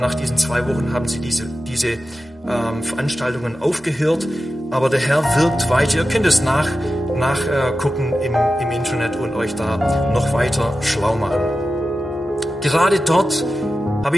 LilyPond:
\new Staff \with { instrumentName = "Grand piano" } { \time 9/8 \key bes \mixolydian \tempo 4. = 39 << { ees''1 r8 | <f'' bes''>2. <ees'' g''>4. | <des'' f''>4. <ces'' ees''>2~ <ces'' ees''>8 r8 | } \\ { ees,8 <g bes ees' f'>4. <g bes ees' f'>4. <g bes ees' f'>4 | bes,,16 f,16 aes16 c'16 ees'16 f'16 aes'16 c''16 aes'16 c''16 aes'16 c''16 aes'16 f'16 ees'16 c'16 aes16 f,16 | des,16 aes,16 aes16 ces'16 ees'16 f'16 aes'16 f'16 aes'16 f'16 aes'16 f'16 aes'16 f'16 ees'16 ces'16 aes16 aes,16 | } >> }